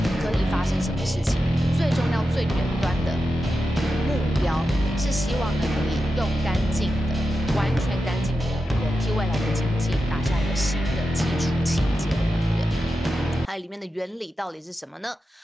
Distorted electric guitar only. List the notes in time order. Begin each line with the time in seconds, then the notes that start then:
0.04 B1 F#2
0.34 F#2 C#3 F#3
0.81 B1 F#2
1.27 E2 B2 E3
2.50 B1 F#2 B2
2.84 E2 B2 E3
3.44 D2 A2 D3
4.37 E2 B2 E3
4.70 G2 D3 G3
5.29 D2 A2 D3
7.48 E2 B2
7.78 B2 F#3 B3
8.24 E2 B2
8.71 A2 E3 A3
9.93 E2 B2 E3
10.26 G2 D3 G3
10.85 E2 B2 E3
11.78 G2 D3 G3
12.12 A2 E3 A3
12.71 E2 B2 E3